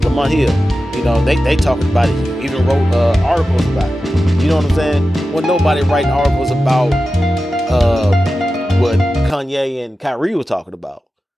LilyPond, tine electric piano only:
\new Staff \with { instrumentName = "Tine electric piano" } { \time 7/8 \key f \major \tempo 4 = 135 << { r8 bes''8 g''8 bes''4 a''8 bes''8 | r2 r8 g''8 f''8 | e''4. d''8 r4. | r2. r8 |
r2. r8 | r2. r8 | } \\ { <bes d' e' a'>4 <bes d' e' a'>4 <bes d' e' bes'>4. | <a d' e' g'>4 <a d' e' a'>4 <a d' e' g'>4. | r4 <a d' e' g'>4 <a d' e' g'>4. | <a d' e' g'>4 <a d' e' g'>4 <a d' e' g'>4. |
<ces' ees' f' aes'>4 <ces' ees' f' aes'>4 <ces' ees' f' bes'>4. | <bes des' f' aes'>4 <bes des' f' bes'>4 <bes des' f' bes'>4. | } >> }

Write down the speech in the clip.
Lamont Hill. You know, they they talking about it. Even wrote uh, articles about it. You know what I'm saying? Well, nobody writing articles about uh, what Kanye and Kyrie were talking about.